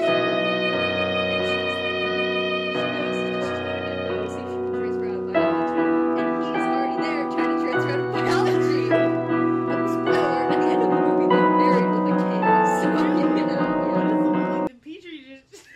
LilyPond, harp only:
\new Staff \with { instrumentName = "Harp" } { \time 4/4 \key e \minor \tempo 4 = 50 << { r1 | <e' e''>4 <g' g''>4 <fis' fis''>4 <e' e''>4 | <fis' fis''>4 <b' b''>4 <a' a''>2 | } \\ { <b,, fis'>8 fis,8 <b fis'>8 b8 b,,8 fis,8 <b fis'>8 b8 | \tuplet 3/2 { e,8 <b e' g'>8 <b e' g'>8 <b e'>8 <b e' g'>8 <b e' g'>8 b,8 <b e' g'>8 <b e' g'>8 <b g'>8 <b e' g'>8 <b e' g'>8 } | \tuplet 3/2 { e,8 <fis bis dis'>8 <fis bis dis'>8 <fis bis dis'>8 <fis bis dis'>8 <fis bis dis'>8 e,8 <fis bis dis'>8 <fis bis dis'>8 <fis bis dis'>8 <fis bis dis'>8 <fis bis dis'>8 } | } >> }